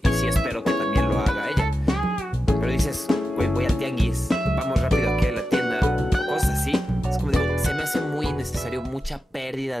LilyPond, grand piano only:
\new Staff \with { instrumentName = "Grand piano" } { \time 4/4 \key a \major \tempo 4 = 99 <b cis' e' gis'>4 <b cis' e' gis'>8 <b cis' e' gis''>4. r4 | <a cis' e' gis'>4 <a cis' e' gis'>8 <a cis' e' a'>4. r4 | <b d' fis' a'>4 <b d' fis' b'>8 <fis b d' a'>4. r4 | <b d' fis' gis'>4 <b d' fis' gis'>8 <b d' fis' gis'>4. r4 | }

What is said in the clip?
y sí espero que también lo haga ella. Pero dices, güey, voy al tianguis, vamos rápido aquí a la tienda o cosas así. Es como digo, se me hace muy innecesario, mucha pérdida